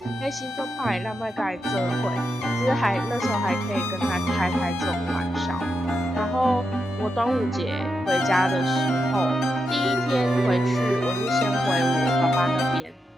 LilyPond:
<<
  \new Staff \with { instrumentName = "Violin" } { \time 6/8 \key g \minor \tempo 4. = 75 g''2~ g''8 r8 | \key c \minor g''16 f''16 g''16 b''16 d'''8 c'''8 bes''8 d'''8 | c'''16 bes''16 c'''16 d'''16 ees'''8 d'''8 c'''8 aes''8 | g''16 f''16 g''16 aes''16 bes''8 aes''8 f''8 ees''8 |
d''2~ d''8 r8 | g'''16 f'''16 g'''16 aes'''16 g'''8 f'''8 ees'''8 g'''8 | f'''8. ees'''16 d'''8 b''8 d'''8 ees'''8 | f'''16 ees'''16 g'''16 aes'''16 g'''8 f'''8 ees'''8 g'''8 | }
  \new Staff \with { instrumentName = "Violin" } { \time 6/8 \key g \minor r4 g'8 r4 g'8 | \key c \minor g'8 g'8 g'8 g'8 g'8 g'8 | aes'8 aes'8 aes'8 aes'8 aes'8 aes'8 | aes'8 aes'8 aes'8 aes'8 aes'8 aes'8 |
g'8 g'8 g'8 g'8 g'8 g'8 | g''16 f''16 g''16 aes''16 g''8 f''8 ees''8 g''8 | f''8. ees''16 d''8 b'8 d''8 ees''8 | f''16 ees''16 g''16 aes''16 g''8 f''8 ees''8 g''8 | }
  \new Staff \with { instrumentName = "Viola" } { \time 6/8 \key g \minor r4 d'8 r4 d'8 | \key c \minor d'8 d'8 d'8 d'8 d'8 d'8 | c'8 c'8 c'8 c'8 c'8 c'8 | d'8 d'8 d'8 d'8 d'8 d'8 |
b8 b8 b8 c'16 b16 c'16 d'16 ees'8 | c'16 ees'16 c'16 ees'16 c'16 ees'16 c'16 ees'16 c'16 ees'16 c'16 ees'16 | f'16 g'16 f'16 g'16 f'16 g'16 f'16 g'16 f'16 g'16 f'16 g'16 | c'16 ees'16 c'16 ees'16 c'16 ees'16 c'16 ees'16 c'16 ees'16 c'16 ees'16 | }
  \new Staff \with { instrumentName = "Cello" } { \clef bass \time 6/8 \key g \minor bes,4. bes,4. | \key c \minor b,4. bes,4. | aes,4. f,4. | f,4. f,4. |
g,4. g,4. | c2. | b,2. | c2. | }
>>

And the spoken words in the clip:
迄心做歹，咱莫甲伊做伙。就是还那时候还可以跟他开开这种玩笑。然后我端午节回家的时候，第一天回去，我是先回我爸爸那边，